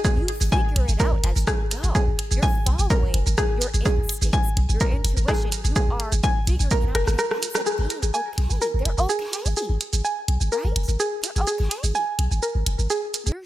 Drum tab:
HH |--x---x---x---xx|--x---x---x---xx|--x---x---x---xx|--xx--x---x---xx|
SH |x--xx--xx--xx-xx|x--xx--xx--xx-xx|x--xx--xx--xx-xx|x--xx-xxx--xx-xx|
SD |------------r---|------------r---|------------r---|----------rrrr-r|
BD |o---o---o---o---|o---o---o---o---|o---o---o---o---|o---o---o-------|

HH |--xx--x---x---xx|--xx--x---x---xx|--xx--x---x---xx|
SH |x-xxx--xx--xx-xx|x-xxx--xx--xx-xx|x-xxx--xx--xx-xx|
SD |----------------|----------------|----------------|
BD |----------------|----------------|----------------|